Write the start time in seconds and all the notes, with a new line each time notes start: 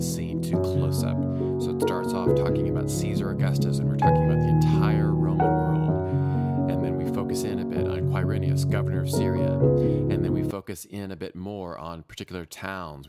Already playing: E2 B2 E3 G#3 B3
0.11 B3
0.32 E3
0.53 F#2
0.75 C#3
0.98 A#3
1.18 C#4
1.40 F#4
1.61 A#3
1.82 F#4 A#4
2.06 A#3
2.26 C#2 F4 G#4 B4
2.49 G#2
2.71 C#3
2.94 F3
3.16 G#3
3.38 C#3
3.59 G#3
3.83 C#3
4.02 D#2 B4 G#5
4.27 A#2
4.50 D#3
4.73 F#3
5.18 D#3
5.40 A#4 C#5 F#5
5.66 D#3
5.88 F#2
6.12 C#3
6.35 A#3
6.58 C#4
6.82 F#4
7.06 A#3
7.29 F#4
7.53 A#3
7.76 F#2
8.01 C#3
8.23 F#2
8.45 C#3
8.70 F#2
8.94 C#3
9.13 F#2 A#3 A#4
9.36 C#3 C#4 C#5
9.60 C#2 B3 F4 G#4 B4
9.84 G#2
10.06 F3
10.29 G#2